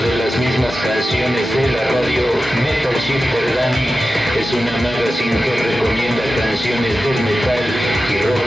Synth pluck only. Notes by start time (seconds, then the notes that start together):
0.05 A4 E5 G5
0.46 A4 E5 G5
0.84 A4 E5 G5
1.10 A4 E5 G5
1.51 A4 E5 G5
1.77 A4 E5 G5
2.16 C5 D5 A5
2.57 C5 D5 A5
2.95 C5 D5 A5
3.21 C5 D5 A5
3.62 C5 D5 A5
3.88 C5 D5 A5
4.26 B4 C#5 G#5
4.67 B4 C#5 G#5
5.05 B4 C#5 G#5
5.32 B4 C#5 G#5
5.73 B4 C#5 G#5
5.99 B4 C#5 G#5
6.37 B4 C#5 G#5
6.78 B4 C#5 G#5
7.16 B4 C#5 G#5
7.42 B4 C#5 G#5
7.83 B4 C#5 G#5
8.09 B4 C#5 G#5